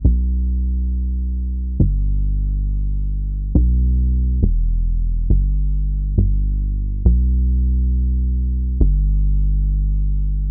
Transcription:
0, 0, Header, 1, 2, 480
1, 0, Start_track
1, 0, Tempo, 500000
1, 10084, End_track
2, 0, Start_track
2, 0, Title_t, "Analog synth bass"
2, 0, Program_c, 0, 38
2, 43, Note_on_c, 0, 35, 84
2, 1704, Note_off_c, 0, 35, 0
2, 1725, Note_on_c, 0, 31, 85
2, 3386, Note_off_c, 0, 31, 0
2, 3407, Note_on_c, 0, 35, 88
2, 4227, Note_off_c, 0, 35, 0
2, 4247, Note_on_c, 0, 28, 87
2, 5067, Note_off_c, 0, 28, 0
2, 5087, Note_on_c, 0, 31, 83
2, 5908, Note_off_c, 0, 31, 0
2, 5929, Note_on_c, 0, 31, 88
2, 6749, Note_off_c, 0, 31, 0
2, 6770, Note_on_c, 0, 35, 88
2, 8431, Note_off_c, 0, 35, 0
2, 8451, Note_on_c, 0, 31, 85
2, 10084, Note_off_c, 0, 31, 0
2, 10084, End_track
0, 0, End_of_file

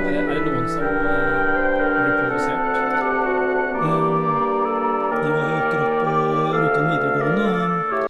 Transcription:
0, 0, Header, 1, 6, 480
1, 0, Start_track
1, 0, Key_signature, -2, "minor"
1, 0, Tempo, 1136364
1, 341, Time_signature, 6, 3, 24, 8
1, 341, Tempo, 990099
1, 1301, Tempo, 931677
1, 4024, End_track
2, 0, Start_track
2, 0, Title_t, "Flute"
2, 0, Program_c, 0, 73
2, 340, Note_on_c, 0, 79, 52
2, 1066, Note_on_c, 0, 81, 57
2, 1073, Note_off_c, 0, 79, 0
2, 1785, Note_off_c, 0, 81, 0
2, 1788, Note_on_c, 0, 82, 55
2, 2502, Note_on_c, 0, 79, 61
2, 2510, Note_off_c, 0, 82, 0
2, 3223, Note_off_c, 0, 79, 0
2, 3226, Note_on_c, 0, 77, 57
2, 3795, Note_off_c, 0, 77, 0
2, 3942, Note_on_c, 0, 76, 58
2, 4024, Note_off_c, 0, 76, 0
2, 4024, End_track
3, 0, Start_track
3, 0, Title_t, "Oboe"
3, 0, Program_c, 1, 68
3, 0, Note_on_c, 1, 71, 38
3, 182, Note_off_c, 1, 71, 0
3, 343, Note_on_c, 1, 79, 44
3, 1068, Note_on_c, 1, 78, 44
3, 1075, Note_off_c, 1, 79, 0
3, 1788, Note_off_c, 1, 78, 0
3, 1793, Note_on_c, 1, 74, 44
3, 2490, Note_off_c, 1, 74, 0
3, 2504, Note_on_c, 1, 74, 47
3, 3212, Note_off_c, 1, 74, 0
3, 3229, Note_on_c, 1, 77, 49
3, 3580, Note_on_c, 1, 74, 44
3, 3588, Note_off_c, 1, 77, 0
3, 3815, Note_off_c, 1, 74, 0
3, 3940, Note_on_c, 1, 73, 53
3, 4024, Note_off_c, 1, 73, 0
3, 4024, End_track
4, 0, Start_track
4, 0, Title_t, "Clarinet"
4, 0, Program_c, 2, 71
4, 0, Note_on_c, 2, 62, 31
4, 106, Note_off_c, 2, 62, 0
4, 109, Note_on_c, 2, 69, 47
4, 337, Note_on_c, 2, 70, 55
4, 343, Note_off_c, 2, 69, 0
4, 703, Note_on_c, 2, 72, 52
4, 710, Note_off_c, 2, 70, 0
4, 822, Note_on_c, 2, 70, 56
4, 829, Note_off_c, 2, 72, 0
4, 1062, Note_on_c, 2, 69, 58
4, 1069, Note_off_c, 2, 70, 0
4, 1417, Note_on_c, 2, 67, 51
4, 1425, Note_off_c, 2, 69, 0
4, 1542, Note_on_c, 2, 66, 52
4, 1550, Note_off_c, 2, 67, 0
4, 1710, Note_off_c, 2, 66, 0
4, 1781, Note_on_c, 2, 67, 67
4, 2259, Note_on_c, 2, 69, 59
4, 2266, Note_off_c, 2, 67, 0
4, 2496, Note_off_c, 2, 69, 0
4, 2499, Note_on_c, 2, 70, 65
4, 2975, Note_off_c, 2, 70, 0
4, 2988, Note_on_c, 2, 67, 59
4, 3222, Note_off_c, 2, 67, 0
4, 3224, Note_on_c, 2, 69, 69
4, 3580, Note_on_c, 2, 70, 60
4, 3588, Note_off_c, 2, 69, 0
4, 3706, Note_on_c, 2, 69, 70
4, 3714, Note_off_c, 2, 70, 0
4, 3944, Note_on_c, 2, 67, 64
4, 3952, Note_off_c, 2, 69, 0
4, 4024, Note_off_c, 2, 67, 0
4, 4024, End_track
5, 0, Start_track
5, 0, Title_t, "French horn"
5, 0, Program_c, 3, 60
5, 0, Note_on_c, 3, 54, 38
5, 110, Note_on_c, 3, 52, 37
5, 117, Note_off_c, 3, 54, 0
5, 340, Note_off_c, 3, 52, 0
5, 343, Note_on_c, 3, 62, 45
5, 1067, Note_on_c, 3, 60, 47
5, 1074, Note_off_c, 3, 62, 0
5, 1783, Note_off_c, 3, 60, 0
5, 1786, Note_on_c, 3, 58, 45
5, 2415, Note_off_c, 3, 58, 0
5, 2502, Note_on_c, 3, 58, 50
5, 3211, Note_off_c, 3, 58, 0
5, 3225, Note_on_c, 3, 57, 49
5, 3795, Note_off_c, 3, 57, 0
5, 3938, Note_on_c, 3, 57, 56
5, 4024, Note_off_c, 3, 57, 0
5, 4024, End_track
6, 0, Start_track
6, 0, Title_t, "Bassoon"
6, 0, Program_c, 4, 70
6, 0, Note_on_c, 4, 43, 39
6, 197, Note_off_c, 4, 43, 0
6, 339, Note_on_c, 4, 43, 46
6, 1046, Note_off_c, 4, 43, 0
6, 1069, Note_on_c, 4, 38, 42
6, 1774, Note_off_c, 4, 38, 0
6, 1787, Note_on_c, 4, 43, 45
6, 2503, Note_on_c, 4, 39, 43
6, 2511, Note_off_c, 4, 43, 0
6, 3223, Note_on_c, 4, 38, 49
6, 3230, Note_off_c, 4, 39, 0
6, 3805, Note_off_c, 4, 38, 0
6, 3943, Note_on_c, 4, 45, 52
6, 4024, Note_off_c, 4, 45, 0
6, 4024, End_track
0, 0, End_of_file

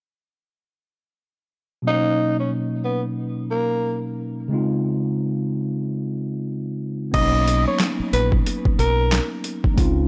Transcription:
0, 0, Header, 1, 6, 480
1, 0, Start_track
1, 0, Tempo, 659341
1, 1356, Time_signature, 4, 2, 24, 8
1, 7334, End_track
2, 0, Start_track
2, 0, Title_t, "Tenor saxophone"
2, 0, Program_c, 0, 66
2, 1362, Note_on_c, 0, 63, 112
2, 1718, Note_off_c, 0, 63, 0
2, 1743, Note_on_c, 0, 61, 69
2, 1829, Note_off_c, 0, 61, 0
2, 2071, Note_on_c, 0, 59, 79
2, 2200, Note_off_c, 0, 59, 0
2, 2555, Note_on_c, 0, 58, 81
2, 2914, Note_off_c, 0, 58, 0
2, 5198, Note_on_c, 0, 75, 114
2, 5556, Note_off_c, 0, 75, 0
2, 5587, Note_on_c, 0, 73, 82
2, 5671, Note_off_c, 0, 73, 0
2, 5920, Note_on_c, 0, 71, 88
2, 6045, Note_off_c, 0, 71, 0
2, 6400, Note_on_c, 0, 70, 86
2, 6756, Note_off_c, 0, 70, 0
2, 7334, End_track
3, 0, Start_track
3, 0, Title_t, "Tine electric piano"
3, 0, Program_c, 1, 4
3, 1327, Note_on_c, 1, 47, 68
3, 1337, Note_on_c, 1, 54, 54
3, 1348, Note_on_c, 1, 58, 60
3, 1359, Note_on_c, 1, 61, 55
3, 1370, Note_on_c, 1, 63, 71
3, 1490, Control_c, 1, 64, 127
3, 3232, Note_off_c, 1, 47, 0
3, 3237, Note_off_c, 1, 54, 0
3, 3243, Note_off_c, 1, 58, 0
3, 3248, Note_off_c, 1, 61, 0
3, 3254, Note_off_c, 1, 63, 0
3, 3263, Note_on_c, 1, 49, 80
3, 3273, Note_on_c, 1, 56, 77
3, 3284, Note_on_c, 1, 60, 70
3, 3286, Control_c, 1, 64, 0
3, 3295, Note_on_c, 1, 63, 71
3, 3306, Note_on_c, 1, 65, 85
3, 3426, Control_c, 1, 64, 127
3, 5160, Note_off_c, 1, 49, 0
3, 5166, Note_off_c, 1, 56, 0
3, 5171, Note_off_c, 1, 60, 0
3, 5176, Note_off_c, 1, 63, 0
3, 5180, Note_on_c, 1, 59, 71
3, 5182, Note_off_c, 1, 65, 0
3, 5190, Note_on_c, 1, 54, 61
3, 5201, Note_on_c, 1, 58, 61
3, 5205, Control_c, 1, 64, 0
3, 5212, Note_on_c, 1, 61, 64
3, 5223, Note_on_c, 1, 63, 75
3, 5319, Control_c, 1, 64, 127
3, 7079, Note_off_c, 1, 59, 0
3, 7084, Note_off_c, 1, 54, 0
3, 7084, Note_off_c, 1, 61, 0
3, 7090, Note_off_c, 1, 58, 0
3, 7093, Note_on_c, 1, 61, 75
3, 7100, Note_off_c, 1, 63, 0
3, 7104, Note_on_c, 1, 56, 79
3, 7115, Note_on_c, 1, 60, 79
3, 7124, Control_c, 1, 64, 0
3, 7125, Note_on_c, 1, 63, 76
3, 7136, Note_on_c, 1, 65, 89
3, 7230, Control_c, 1, 64, 127
3, 7334, Note_off_c, 1, 56, 0
3, 7334, Note_off_c, 1, 60, 0
3, 7334, Note_off_c, 1, 61, 0
3, 7334, Note_off_c, 1, 63, 0
3, 7334, Note_off_c, 1, 65, 0
3, 7334, End_track
4, 0, Start_track
4, 0, Title_t, "Fingered electric bass"
4, 0, Program_c, 2, 33
4, 5200, Note_on_c, 2, 35, 115
4, 5567, Note_off_c, 2, 35, 0
4, 5920, Note_on_c, 2, 34, 97
4, 6103, Note_off_c, 2, 34, 0
4, 6398, Note_on_c, 2, 35, 92
4, 6690, Note_off_c, 2, 35, 0
4, 7119, Note_on_c, 2, 37, 107
4, 7334, Note_off_c, 2, 37, 0
4, 7334, End_track
5, 0, Start_track
5, 0, Title_t, "Muted fingered electric bass strokes"
5, 5822, Note_on_c, 9, 29, 47
5, 5895, Note_off_c, 9, 29, 0
5, 7334, End_track
6, 0, Start_track
6, 0, Title_t, "Drums"
6, 5196, Note_on_c, 9, 49, 93
6, 5197, Note_on_c, 9, 36, 110
6, 5199, Note_on_c, 9, 42, 79
6, 5269, Note_off_c, 9, 49, 0
6, 5270, Note_off_c, 9, 36, 0
6, 5272, Note_off_c, 9, 42, 0
6, 5442, Note_on_c, 9, 42, 83
6, 5515, Note_off_c, 9, 42, 0
6, 5675, Note_on_c, 9, 39, 94
6, 5676, Note_on_c, 9, 38, 121
6, 5681, Note_on_c, 9, 42, 105
6, 5748, Note_off_c, 9, 39, 0
6, 5749, Note_off_c, 9, 38, 0
6, 5754, Note_off_c, 9, 42, 0
6, 5920, Note_on_c, 9, 42, 88
6, 5993, Note_off_c, 9, 42, 0
6, 6057, Note_on_c, 9, 36, 100
6, 6130, Note_off_c, 9, 36, 0
6, 6162, Note_on_c, 9, 42, 99
6, 6235, Note_off_c, 9, 42, 0
6, 6300, Note_on_c, 9, 36, 95
6, 6372, Note_off_c, 9, 36, 0
6, 6400, Note_on_c, 9, 42, 77
6, 6473, Note_off_c, 9, 42, 0
6, 6640, Note_on_c, 9, 42, 83
6, 6642, Note_on_c, 9, 38, 118
6, 6642, Note_on_c, 9, 39, 98
6, 6713, Note_off_c, 9, 42, 0
6, 6715, Note_off_c, 9, 38, 0
6, 6715, Note_off_c, 9, 39, 0
6, 6873, Note_on_c, 9, 42, 79
6, 6945, Note_off_c, 9, 42, 0
6, 7019, Note_on_c, 9, 36, 94
6, 7092, Note_off_c, 9, 36, 0
6, 7117, Note_on_c, 9, 36, 112
6, 7118, Note_on_c, 9, 42, 82
6, 7190, Note_off_c, 9, 36, 0
6, 7191, Note_off_c, 9, 42, 0
6, 7334, End_track
0, 0, End_of_file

